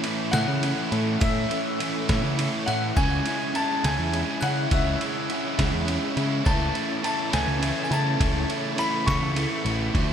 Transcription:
Already playing: overdriven electric guitar A2, string machine C#4 E4 A4 E5
0.02 overdriven electric guitar E3 A3 C#4, ride
0.07 overdriven electric guitar E4
0.32 picked electric bass A2, overdriven electric guitar C#4 E4, upright piano F#5, glockenspiel F#6, snare, ride
0.36 overdriven electric guitar A3
0.48 picked electric bass C#3
0.61 overdriven electric guitar E3 A3 C#4, ride
0.66 overdriven electric guitar E4
0.89 picked electric bass A2, overdriven electric guitar A3 C#4 E4, ride
1.20 overdriven electric guitar A2 E3 A3 C#4 E4, picked electric bass A2, upright piano E5, string machine F#5, glockenspiel E6, kick, ride
1.49 overdriven electric guitar A3 C#4 E4, ride
1.79 overdriven electric guitar E3 A3 C#4 E4, ride
2.08 picked electric bass A2, overdriven electric guitar A3 C#4 E4, kick, snare, ride
2.24 picked electric bass C#3
2.38 overdriven electric guitar E3 A3 C#4 E4, ride
2.66 picked electric bass A2, overdriven electric guitar C#4 E4, upright piano F#5, glockenspiel F#6, ride
2.72 overdriven electric guitar A3
2.96 picked electric bass C#2, overdriven electric guitar C#3 G#3 C#4 E4, string machine C#4 G#4 E5, upright piano G#5, glockenspiel G#6, kick, crash
3.26 overdriven electric guitar C#4 E4, ride
3.30 overdriven electric guitar G#3
3.53 overdriven electric guitar C#3 G#3 C#4 E4, upright piano A5, glockenspiel A6, ride
3.84 picked electric bass C#2, overdriven electric guitar G#3 C#4 E4, upright piano G#5, glockenspiel G#6, snare, ride
3.99 picked electric bass E2
4.12 overdriven electric guitar C#3 G#3 C#4, ride
4.16 overdriven electric guitar E4
4.41 picked electric bass C#3, overdriven electric guitar C#4 E4, upright piano F#5, glockenspiel F#6, ride
4.46 overdriven electric guitar G#3
4.71 picked electric bass C#2, overdriven electric guitar C#3 G#3 C#4 E4, upright piano E5, string machine F#5, glockenspiel E6, kick, ride
5.00 overdriven electric guitar G#3 C#4 E4, ride
5.29 overdriven electric guitar C#3 G#3 C#4 E4, ride
5.57 picked electric bass C#2, overdriven electric guitar C#4 E4, kick, snare, ride
5.62 overdriven electric guitar G#3
5.73 picked electric bass E2
5.86 overdriven electric guitar C#3 G#3 C#4 E4, ride
6.16 picked electric bass C#3, overdriven electric guitar G#3 C#4 E4, ride
6.44 picked electric bass C#2, overdriven electric guitar C#3 E3 A3 E4, string machine A4 E5, upright piano A5, glockenspiel A6, kick, crash
6.74 overdriven electric guitar E3 A3 E4, ride
7.02 overdriven electric guitar C#3 E3 A3 E4, upright piano A5, ride
7.06 glockenspiel A6
7.30 picked electric bass C#2, overdriven electric guitar E3 A3 E4, upright piano G#5, glockenspiel G#6, snare, ride
7.47 picked electric bass C#2
7.60 overdriven electric guitar C#3 E3 A3 E4, ride
7.84 upright piano G#5, glockenspiel G#6
7.90 picked electric bass C#3, overdriven electric guitar E3 A3 E4, upright piano A5, glockenspiel A6, ride
8.17 picked electric bass C#2, overdriven electric guitar C#3 E3 A3 E4, string machine F#5, kick, ride
8.48 overdriven electric guitar E3 A3 E4, ride
8.76 overdriven electric guitar C#3 E3 A3 E4, upright piano B5, ride
8.80 glockenspiel B6
9.05 picked electric bass C#2, overdriven electric guitar A3 E4, upright piano C#6, kick, snare, ride
9.09 overdriven electric guitar E3, glockenspiel C#7
9.21 picked electric bass C#2
9.35 overdriven electric guitar C#3 E3 A3 E4, ride
9.65 picked electric bass A1, overdriven electric guitar E3 A3 E4, ride
9.93 picked electric bass D2, overdriven electric guitar D3 F3 A3 D4, string machine D4 F4 F5, kick, crash

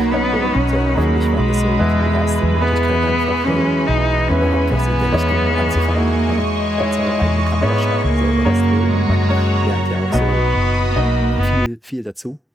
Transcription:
Already playing: fingered electric bass B1, grand piano B2 F#3 C#4 D#4 B4 C#5, cello A#3, analog synth pad D#4 C#5 F#5 B5
0.12 grand piano F#3 C#4 D#4 C#5, cello B3
0.53 fingered electric bass B1, cello C#4
0.95 fingered electric bass D#2, grand piano F#3 C#4 D#4 G#4, cello A#3
1.36 fingered electric bass B1, cello G#3
1.79 fingered electric bass E2, grand piano B2 G#3 B3 E4 B4, analog synth pad E3 B4 G#5
2.43 fingered electric bass E2
2.61 grand piano G#3 B3 E4 B4, cello B3
3.44 grand piano E3 F#3 B3 B4, cello C#4
3.52 grand piano G#3
3.87 fingered electric bass B1, cello D#4
4.28 fingered electric bass E2, grand piano G#3 B3 E4 B4, cello C#4
4.70 fingered electric bass B1, cello B3
5.11 fingered electric bass E2, grand piano E3 G#3 D#4 E4 C#5, analog synth pad D#5 C#6
5.75 fingered electric bass E2
5.94 grand piano G#3 D#4 E4 F#4, cello A#3
6.37 cello G#3
6.78 grand piano G#3 D#4 E4 C#5
7.21 fingered electric bass E2
7.61 fingered electric bass G#2, grand piano G#3 D#4 E4 C#5, cello B3
8.04 fingered electric bass C#2, cello A#3
8.45 fingered electric bass F#2, grand piano C#3 A#3 C#4 F#4 C#5, analog synth pad F#4 C#5 A#5
8.88 cello G#3
9.09 fingered electric bass F#2
9.29 grand piano A#3 C#4 F#4 C#5
9.72 cello F#3
10.11 fingered electric bass B1, grand piano B2 F#3 B3 D#4 F#4 D#5, cello B3, analog synth pad F#4 D#5 B5 D#6
10.55 fingered electric bass F#1
10.91 cello B3
10.96 fingered electric bass B1, cello A#3, grand piano D#4 F#4 D#5
11.37 fingered electric bass F#1, cello B3

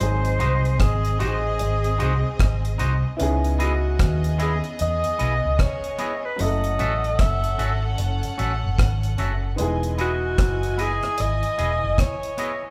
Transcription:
Already playing: grand piano F#3, alto saxophone C5
0.00 fingered electric bass G#1, grand piano G#3 C4 D#4 G#4, string section C4 G#4 D#5, closed hi-hat
0.25 closed hi-hat
0.39 fingered electric bass C2, clean electric guitar D#4 F#4 C5 D#5, closed hi-hat
0.65 closed hi-hat
0.80 fingered electric bass G#1, alto saxophone G#4, kick, cross-stick, closed hi-hat
1.05 closed hi-hat
1.19 fingered electric bass A1, clean electric guitar D#4 F#4 C5 D#5, alto saxophone G#4, closed hi-hat
1.44 muted clean electric guitar stroke
1.59 fingered electric bass G#1, closed hi-hat
1.84 closed hi-hat
1.98 fingered electric bass C2, clean electric guitar D#4 F#4 C5 D#5, closed hi-hat
2.40 fingered electric bass G#1, kick, cross-stick, closed hi-hat
2.65 closed hi-hat
2.78 fingered electric bass C2, clean electric guitar D#4 F#4 C5 D#5, closed hi-hat
3.03 muted clean electric guitar stroke
3.17 grand piano B3 C#4 E4, string section B3 G#4 D#5, closed hi-hat
3.21 fingered electric bass C#2, grand piano D#4 G#4
3.44 closed hi-hat
3.59 clean electric guitar B3 E4 G#4 D#5, alto saxophone F#4, closed hi-hat
3.99 fingered electric bass D#2, kick, cross-stick, closed hi-hat
4.24 closed hi-hat
4.38 clean electric guitar B3 E4 G#4 D#5, closed hi-hat
4.42 alto saxophone G#4
4.64 muted clean electric guitar stroke, closed hi-hat
4.79 fingered electric bass E2, alto saxophone D#5, closed hi-hat
5.04 closed hi-hat
5.19 fingered electric bass B1, clean electric guitar B3 E4 G#4 D#5, closed hi-hat
5.45 fingered electric bass C#2
5.59 alto saxophone C#5, kick, cross-stick, closed hi-hat
5.84 closed hi-hat
5.98 clean electric guitar B3 E4 G#4 D#5, closed hi-hat
6.23 alto saxophone B4, muted clean electric guitar stroke
6.36 fingered electric bass F#1, grand piano F#3 A3 C#4, string section C#4 A4 F#5, closed hi-hat
6.41 grand piano E4 A4, alto saxophone D#5
6.64 closed hi-hat
6.79 fingered electric bass A1, clean electric guitar C#4 F#4 A4 E5, closed hi-hat
7.04 closed hi-hat
7.19 fingered electric bass F#1, alto saxophone E5, kick, cross-stick, closed hi-hat
7.44 closed hi-hat
7.58 fingered electric bass G#1, clean electric guitar C#4 F#4 A4 E5, closed hi-hat
7.83 muted clean electric guitar stroke
7.98 fingered electric bass F#1, closed hi-hat
8.23 closed hi-hat
8.38 fingered electric bass A1, clean electric guitar C#4 F#4 A4 E5, closed hi-hat
8.64 fingered electric bass F#1
8.79 fingered electric bass G#1, kick, cross-stick, closed hi-hat
9.03 closed hi-hat
9.18 fingered electric bass F#1, clean electric guitar C#4 F#4 A4 E5, closed hi-hat
9.43 muted clean electric guitar stroke
9.56 fingered electric bass E1, grand piano E3 G#3 B3, string section E4 D#5 G#5, closed hi-hat
9.60 grand piano D#4 G#4
9.83 closed hi-hat
9.98 clean electric guitar B3 E4 G#4 D#5, alto saxophone F#4, closed hi-hat
10.38 fingered electric bass F#1, kick, cross-stick, closed hi-hat
10.63 closed hi-hat
10.78 clean electric guitar B3 E4 G#4 D#5, alto saxophone G#4, closed hi-hat
11.02 muted clean electric guitar stroke, cross-stick, closed hi-hat
11.18 fingered electric bass G#1, alto saxophone D#5, closed hi-hat
11.43 closed hi-hat
11.58 fingered electric bass E1, clean electric guitar B3 E4 G#4 D#5, closed hi-hat
11.84 fingered electric bass F#1
11.98 alto saxophone C#5, kick, cross-stick, closed hi-hat
12.23 closed hi-hat
12.37 clean electric guitar B3 E4 G#4 D#5, closed hi-hat
12.63 muted clean electric guitar stroke

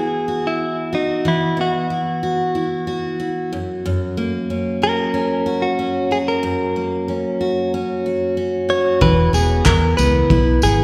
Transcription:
Already playing: steel-string acoustic guitar E3 B3 E4 F#4, clean electric guitar G#4
0.28 steel-string acoustic guitar F#4
0.47 clean electric guitar E4
0.93 clean electric guitar D#4, steel-string acoustic guitar F#4
1.25 steel-string acoustic guitar E3, clean electric guitar E4
1.57 steel-string acoustic guitar B3, clean electric guitar F#4
1.90 steel-string acoustic guitar E4
2.23 steel-string acoustic guitar F#4
2.55 steel-string acoustic guitar E4
2.87 steel-string acoustic guitar F#4
3.20 steel-string acoustic guitar E4
3.53 steel-string acoustic guitar F#2
3.86 steel-string acoustic guitar F#2
4.17 steel-string acoustic guitar A#3
4.50 steel-string acoustic guitar C#4
4.82 steel-string acoustic guitar F#4, clean electric guitar A#4
5.14 steel-string acoustic guitar C#4
5.46 steel-string acoustic guitar F#4
5.62 clean electric guitar F#4
5.79 steel-string acoustic guitar C#4
6.11 steel-string acoustic guitar F#4, clean electric guitar G#4
6.28 clean electric guitar A#4
6.43 steel-string acoustic guitar F#2
6.76 steel-string acoustic guitar A#3
7.08 steel-string acoustic guitar C#4
7.41 steel-string acoustic guitar F#4
7.74 steel-string acoustic guitar C#4
8.06 steel-string acoustic guitar F#4
8.37 steel-string acoustic guitar C#4
8.69 steel-string acoustic guitar F#4, clean electric guitar C#5
9.01 fingered electric bass E1, steel-string acoustic guitar E3, clean electric guitar B4, kick
9.33 fingered electric bass E1, steel-string acoustic guitar B3, clean electric guitar G#4, tambourine
9.65 fingered electric bass E2, steel-string acoustic guitar E4, clean electric guitar A#4, kick, clap
9.97 fingered electric bass C#2, steel-string acoustic guitar B3, clean electric guitar B4, tambourine
10.30 fingered electric bass B1, steel-string acoustic guitar E4, kick
10.62 fingered electric bass G#1, steel-string acoustic guitar B3, clean electric guitar G#4, tambourine

